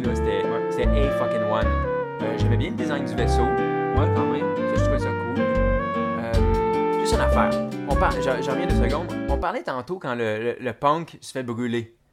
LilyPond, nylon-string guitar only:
\new Staff \with { instrumentName = "Nylon-string guitar" } { \time 4/4 \key d \dorian \tempo 4 = 152 << { <f c' e'>4 <f c' e'>4. <f c' e'>4. | <eis b dis'>4 r8 <eis b dis'>4. <eis b dis'>4 | <e b d'>4 <e b d'>4. <e b d'>4 <f bes d'>8~ | <f bes d'>4. <e bes c'>4. <e ais bis>8 r8 |
<a d' g'>4 <a d' g'>4. <a d' g'>4 <g d' fis'>8~ | <g d' fis'>4. <g cis' e'>4. <g cis' e'>8 r8 | } \\ { d2 a,2 | cis2 gis,2 | c2 r2 | g,2 fis,2 |
f2 c2 | e2 a,2 | } >> }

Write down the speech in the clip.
là. C'était Ouais. A fucking one. Euh, J'aimais bien le design du vaisseau. Ouais, quand même. Ça, je trouvais ça cool. Euh, juste une affaire. On par... je, je reviens deux secondes. On parlait tantôt quand le, le- le punk se fait brûler.